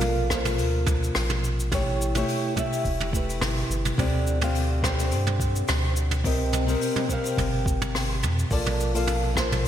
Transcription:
Already playing: A#1 A#3 F4 A4 F5
0.01 mid tom, open hi-hat, cabasa
0.29 A#3 F4 A4, kick, cross-stick, cabasa
0.34 C5
0.45 mid tom, open hi-hat, cabasa
0.58 D2, open hi-hat, cabasa
0.86 kick, mid tom, cabasa
1.04 cabasa
1.15 A#1, cross-stick, open hi-hat, cabasa
1.30 mid tom
1.44 cabasa
1.60 cabasa
1.72 A1 A3 E4 G4 C#5, kick, mid tom, open hi-hat, cabasa
2.02 cabasa
2.15 A3 E4 G4 C#5, mid tom, open hi-hat, cabasa
2.28 open hi-hat, cabasa
2.56 A3 E4 G4 E5, kick, mid tom, cabasa
2.72 open hi-hat, cabasa
2.85 E1, kick, open hi-hat, cabasa
3.01 mid tom
3.11 A3 E4 G4, kick, cabasa
3.16 B4
3.29 open hi-hat, cabasa
3.41 G1, cross-stick, mid tom, open hi-hat, cabasa
3.57 open hi-hat
3.70 G1, cabasa
3.85 mid tom, open hi-hat, cabasa
3.97 D2 D3 C4 G4 D5, kick, mid tom, open hi-hat, cabasa
4.27 cabasa
4.41 D3 C4 G4 F5, mid tom, open hi-hat, cabasa
4.55 open hi-hat, cabasa
4.82 D3 C4 G4, kick, cross-stick, mid tom, cabasa
4.86 C5
4.99 open hi-hat, cabasa
5.11 G2, open hi-hat, cabasa
5.27 mid tom
5.40 kick, cabasa
5.56 cabasa
5.68 D2, cross-stick, mid tom, open hi-hat, cabasa
5.97 cabasa
6.11 mid tom, cabasa
6.24 C2 C3 C4 A#4 D#5, kick, open hi-hat, cabasa
6.53 mid tom, cabasa
6.67 C3 C4 A#4 D#5, open hi-hat, cabasa
6.81 open hi-hat, cabasa
6.96 mid tom
7.08 C3 C4 A#4, kick, cabasa
7.13 F5
7.24 open hi-hat, cabasa
7.38 G1, kick, mid tom, open hi-hat, cabasa
7.66 kick, cabasa
7.82 mid tom, cabasa
7.95 cross-stick, open hi-hat, cabasa
8.23 F2, mid tom, cabasa
8.39 cabasa
8.51 A#1 A#3 F4 A4 D5, kick, open hi-hat, cabasa
8.66 mid tom
8.80 cabasa
8.94 A#3 F4 A4 F5, open hi-hat, cabasa
9.07 mid tom, open hi-hat, cabasa
9.34 A#3 F4 A4, kick, cross-stick, cabasa
9.39 C5
9.52 mid tom, open hi-hat, cabasa
9.64 D2, open hi-hat

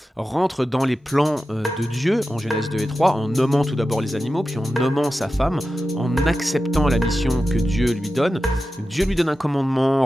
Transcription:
0.80 D3 C4 G4 A4, cabasa
1.08 cabasa
1.25 cabasa
1.37 cabasa
1.65 cross-stick, cabasa
1.82 cabasa
1.94 cabasa
2.22 cabasa
2.38 cabasa
2.51 cross-stick, cabasa
2.79 cabasa
2.95 cabasa
3.07 cabasa
3.35 cabasa
3.52 cabasa
3.64 cabasa
3.92 cabasa
4.08 cabasa
4.20 cabasa
4.48 cabasa
4.65 cabasa
4.76 cross-stick, cabasa
5.04 cabasa
5.21 cabasa
5.33 G1 F3 D4 A#4, cabasa
5.61 cabasa
5.78 cabasa
5.89 cabasa
6.17 A#1, cross-stick, cabasa
6.34 cabasa
6.46 cabasa
6.74 G1, cabasa
6.90 cabasa
7.02 cross-stick, cabasa
7.30 cabasa
7.47 cabasa
7.59 cabasa
7.87 cabasa
8.04 cabasa
8.16 cabasa
8.44 A#1, cross-stick, cabasa
8.60 cabasa
8.72 cabasa
9.00 D1, cabasa
9.17 cabasa

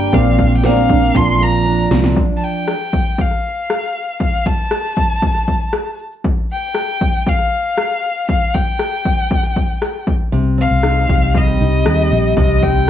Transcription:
Already playing: G2 G3 A#3 D4 G4 D5 G5
0.01 shaker
0.12 A#1 A#2 C4 A#4 D5 F5, kick, shaker
0.38 D4, kick, shaker
0.50 shaker
0.57 G5
0.63 C4 A#4 D5 F5, snare, shaker
0.89 D4, kick, shaker
1.02 shaker
1.15 A#1 F3 C6, kick, shaker
1.40 A#4 A#5, shaker
1.65 D4, shaker
1.91 C2 C4, snare, shaker
2.04 snare
2.16 kick, shaker
2.37 A5
2.42 G5, shaker
2.67 cross-stick, shaker
2.93 kick, shaker
3.18 F5, kick, shaker
3.31 cross-stick
3.44 shaker
3.69 cross-stick, shaker
3.94 shaker
4.08 shaker
4.20 F5, kick, shaker
4.45 A5, kick, shaker
4.71 cross-stick, shaker
4.96 kick, shaker
5.22 kick, shaker
5.34 cross-stick
5.47 kick, shaker
5.72 cross-stick, shaker
5.98 shaker
6.12 shaker
6.24 kick, shaker
6.50 G5, shaker
6.74 cross-stick, shaker
7.01 kick, shaker
7.26 F5, kick, shaker
7.39 cross-stick
7.52 shaker
7.77 cross-stick, shaker
8.03 shaker
8.16 shaker
8.28 F5, kick, shaker
8.54 G5, kick, shaker
8.66 shaker
8.79 cross-stick, shaker
9.05 kick, shaker
9.18 shaker
9.31 kick, shaker
9.43 cross-stick
9.56 kick, shaker
9.81 cross-stick, shaker
10.07 kick, shaker
10.32 C2 C3, shaker
10.58 C4 F5, shaker
10.71 C2
10.83 D#4, cross-stick, shaker
11.09 C2 G4, kick, shaker
11.34 G3 D#5, kick, shaker
11.47 cross-stick
11.60 C2 D#4, shaker
11.85 D#2 G4, cross-stick, shaker
12.11 A#1 D#4, shaker
12.25 shaker
12.37 C2 C3 D#5, kick, shaker
12.62 C4 G5, kick, shaker

